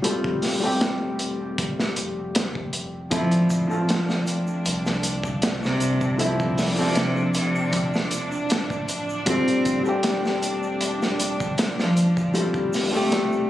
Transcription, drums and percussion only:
0.04 closed hi-hat medium
0.24 kick loud
0.42 snare soft
0.42 open hi-hat medium
0.81 snare loud
0.81 closed hi-hat medium
1.19 closed hi-hat medium
1.58 kick loud
1.58 closed hi-hat medium
1.79 snare soft
1.96 closed hi-hat medium
2.35 snare loud
2.35 closed hi-hat medium
2.55 kick medium
2.73 closed hi-hat medium
3.11 kick loud
3.11 closed hi-hat medium
3.11 shaker soft
3.31 closed hi-hat soft
3.31 shaker soft
3.50 kick medium
3.50 closed hi-hat medium
3.50 shaker medium
3.71 shaker soft
3.89 snare loud
3.89 closed hi-hat medium
3.89 shaker soft
4.09 snare medium
4.09 shaker soft
4.27 closed hi-hat medium
4.27 shaker medium
4.47 shaker soft
4.66 closed hi-hat medium
4.66 shaker soft
4.86 snare soft
4.86 shaker soft
5.03 closed hi-hat medium
5.03 shaker medium
5.23 kick medium
5.23 shaker soft
5.42 snare loud
5.42 closed hi-hat medium
5.42 shaker medium
5.63 snare soft
5.63 shaker soft
5.80 closed hi-hat medium
5.80 shaker medium
6.01 kick medium
6.01 shaker soft
6.19 closed hi-hat medium
6.19 shaker soft
6.40 kick medium
6.40 shaker soft
6.58 snare soft
6.58 open hi-hat medium
6.58 shaker medium
6.78 shaker soft
6.95 snare loud
6.95 closed hi-hat medium
6.95 shaker soft
7.16 shaker soft
7.34 closed hi-hat medium
7.34 shaker medium
7.55 triangle medium
7.55 shaker soft
7.73 kick loud
7.73 closed hi-hat medium
7.73 shaker soft
7.93 snare medium
7.93 shaker soft
8.11 closed hi-hat medium
8.11 shaker medium
8.32 shaker soft
8.49 snare loud
8.49 closed hi-hat medium
8.49 shaker soft
8.70 kick medium
8.70 shaker soft
8.88 closed hi-hat medium
8.88 shaker medium
9.09 shaker soft
9.26 kick loud
9.26 closed hi-hat medium
9.26 shaker soft
9.48 closed hi-hat soft
9.48 shaker soft
9.65 kick medium
9.65 closed hi-hat medium
9.65 shaker medium
9.85 shaker soft
10.03 snare loud
10.03 closed hi-hat medium
10.03 shaker soft
10.25 snare soft
10.25 shaker soft
10.43 closed hi-hat medium
10.43 shaker medium
10.63 shaker soft
10.81 closed hi-hat medium
10.81 shaker soft
11.02 snare soft
11.02 shaker soft
11.19 closed hi-hat medium
11.19 shaker medium
11.40 kick medium
11.40 shaker soft
11.58 snare loud
11.58 closed hi-hat medium
11.58 shaker soft
11.79 snare medium
11.79 shaker soft
11.97 closed hi-hat medium
11.97 shaker medium
12.17 kick medium
12.17 shaker soft
12.34 closed hi-hat medium
12.34 shaker soft
12.54 kick medium
12.54 shaker soft
12.73 snare soft
12.73 open hi-hat medium
12.73 shaker medium
12.94 shaker soft
13.12 snare loud
13.12 closed hi-hat medium
13.12 shaker soft
13.32 shaker soft

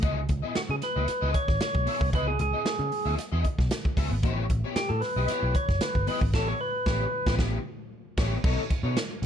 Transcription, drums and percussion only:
0.02 kick loud
0.02 closed hi-hat medium
0.29 kick medium
0.29 closed hi-hat medium
0.55 snare loud
0.55 closed hi-hat medium
0.82 snare soft
0.82 closed hi-hat medium
1.08 snare soft
1.08 closed hi-hat medium
1.34 kick medium
1.34 closed hi-hat medium
1.48 kick medium
1.48 snare soft
1.61 snare loud
1.61 closed hi-hat medium
1.75 kick medium
1.87 open hi-hat medium
2.01 kick loud
2.13 kick loud
2.13 closed hi-hat medium
2.39 closed hi-hat medium
2.66 snare loud
2.66 closed hi-hat medium
2.92 open hi-hat soft
3.18 snare soft
3.18 closed hi-hat medium
3.44 kick medium
3.44 closed hi-hat medium
3.59 kick medium
3.59 snare soft
3.71 snare loud
3.71 closed hi-hat loud
3.85 kick medium
3.97 kick medium
3.97 open hi-hat medium
4.23 kick loud
4.23 closed hi-hat medium
4.50 kick medium
4.50 closed hi-hat medium
4.76 snare loud
4.76 closed hi-hat medium
5.02 snare soft
5.02 open hi-hat soft
5.28 snare soft
5.28 closed hi-hat medium
5.55 kick medium
5.55 closed hi-hat medium
5.69 kick medium
5.69 snare soft
5.81 snare loud
5.81 closed hi-hat loud
5.95 kick medium
6.07 open hi-hat medium
6.21 kick loud
6.33 kick loud
6.33 snare loud
6.33 crash medium
6.86 kick loud
6.86 snare loud
7.26 kick loud
7.26 snare loud
7.39 kick loud
7.39 snare loud
8.17 kick loud
8.17 snare loud
8.17 crash medium
8.44 kick loud
8.44 crash loud
8.70 kick medium
8.70 closed hi-hat medium
8.97 snare loud
8.97 closed hi-hat medium

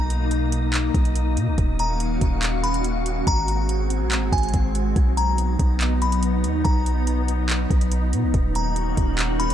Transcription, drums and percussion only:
0.10 closed hi-hat medium
0.31 closed hi-hat medium
0.52 closed hi-hat medium
0.74 clap loud
0.74 closed hi-hat medium
0.94 kick loud
0.94 closed hi-hat medium
1.05 closed hi-hat medium
1.16 closed hi-hat medium
1.37 closed hi-hat medium
1.58 kick loud
1.58 closed hi-hat medium
1.79 closed hi-hat medium
2.00 closed hi-hat medium
2.21 kick loud
2.21 closed hi-hat medium
2.43 clap loud
2.43 closed hi-hat medium
2.64 closed hi-hat medium
2.74 closed hi-hat medium
2.84 closed hi-hat medium
3.06 closed hi-hat medium
3.27 kick loud
3.27 closed hi-hat medium
3.48 closed hi-hat medium
3.69 closed hi-hat medium
3.90 closed hi-hat medium
4.12 clap loud
4.12 closed hi-hat medium
4.32 kick loud
4.32 closed hi-hat medium
4.38 closed hi-hat medium
4.43 closed hi-hat medium
4.49 closed hi-hat soft
4.54 kick medium
4.54 closed hi-hat medium
4.75 closed hi-hat medium
4.96 kick loud
4.96 closed hi-hat medium
5.17 closed hi-hat medium
5.38 closed hi-hat medium
5.59 kick medium
5.59 closed hi-hat medium
5.81 clap loud
5.81 closed hi-hat medium
6.02 closed hi-hat medium
6.12 closed hi-hat medium
6.23 closed hi-hat medium
6.44 closed hi-hat medium
6.65 kick loud
6.65 closed hi-hat medium
6.86 closed hi-hat medium
7.07 closed hi-hat medium
7.28 closed hi-hat medium
7.50 clap loud
7.50 closed hi-hat medium
7.70 kick loud
7.70 closed hi-hat medium
7.81 closed hi-hat medium
7.92 closed hi-hat medium
8.13 closed hi-hat medium
8.34 kick loud
8.34 closed hi-hat medium
8.55 closed hi-hat medium
8.76 closed hi-hat medium
8.97 kick medium
8.97 closed hi-hat medium
9.19 clap loud
9.19 closed hi-hat medium
9.40 closed hi-hat medium
9.50 closed hi-hat medium

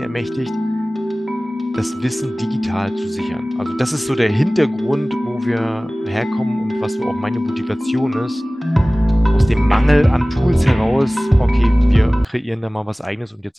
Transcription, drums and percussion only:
0.32 closed hi-hat soft
0.46 closed hi-hat soft
0.96 closed hi-hat soft
1.10 closed hi-hat soft
1.60 closed hi-hat soft
1.74 closed hi-hat soft
1.92 closed hi-hat soft
2.24 closed hi-hat soft
2.38 closed hi-hat soft
2.88 closed hi-hat soft
3.02 closed hi-hat medium
3.51 closed hi-hat soft
3.66 closed hi-hat soft
4.15 closed hi-hat soft
4.30 closed hi-hat soft
4.47 closed hi-hat soft
4.79 closed hi-hat soft
4.93 closed hi-hat soft
5.42 closed hi-hat soft
5.57 closed hi-hat medium
6.06 closed hi-hat soft
6.21 closed hi-hat soft
6.70 closed hi-hat soft
6.85 closed hi-hat soft
7.02 closed hi-hat soft
7.34 closed hi-hat soft
7.48 closed hi-hat soft
7.97 closed hi-hat soft
8.12 closed hi-hat medium
8.30 closed hi-hat soft
8.61 closed hi-hat soft
8.76 kick loud
8.76 closed hi-hat medium
8.76 low woodblock medium
8.76 shaker soft
8.93 closed hi-hat soft
9.09 shaker medium
9.25 closed hi-hat soft
9.25 low woodblock medium
9.25 shaker soft
9.40 kick loud
9.40 closed hi-hat medium
9.40 shaker soft
9.57 closed hi-hat soft
9.72 clap medium
9.72 low woodblock medium
9.72 shaker medium
9.89 closed hi-hat soft
9.89 shaker soft
10.04 kick loud
10.04 closed hi-hat medium
10.04 shaker soft
10.21 low woodblock medium
10.37 shaker medium
10.53 closed hi-hat soft
10.53 shaker soft
10.68 kick loud
10.68 clap medium
10.68 closed hi-hat medium
10.68 low woodblock medium
10.68 shaker soft
11.01 shaker medium
11.17 low woodblock medium
11.17 shaker soft
11.32 kick loud
11.32 closed hi-hat medium
11.32 shaker soft
11.49 closed hi-hat soft
11.64 low woodblock medium
11.64 shaker medium
11.81 closed hi-hat soft
11.81 shaker soft
11.95 kick loud
11.95 closed hi-hat medium
11.95 shaker soft
12.13 closed hi-hat soft
12.13 low woodblock medium

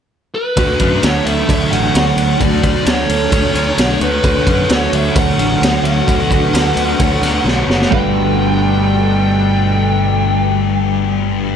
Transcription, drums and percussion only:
0.57 kick loud
0.57 ride medium
0.80 kick medium
0.80 ride medium
1.03 snare loud
1.03 ride loud
1.26 ride medium
1.49 kick loud
1.49 ride loud
1.73 ride medium
1.95 snare loud
1.95 ride loud
2.18 ride medium
2.41 kick medium
2.41 ride medium
2.63 kick medium
2.63 ride medium
2.86 snare loud
2.86 ride medium
3.09 ride medium
3.32 kick loud
3.32 ride loud
3.55 ride medium
3.78 snare loud
3.78 ride medium
4.01 ride medium
4.24 kick medium
4.24 ride medium
4.47 kick medium
4.47 ride medium
4.70 snare loud
4.70 ride medium
4.93 ride medium
5.16 kick loud
5.16 ride loud
5.39 ride medium
5.63 snare loud
5.63 ride loud
5.85 ride medium
6.08 kick medium
6.08 ride medium
6.31 kick medium
6.31 ride medium
6.55 snare loud
6.55 ride loud
6.77 ride medium
7.00 kick loud
7.00 ride medium
7.23 snare soft
7.23 ride medium
7.48 snare medium
7.70 snare medium
7.82 snare medium
7.92 kick medium

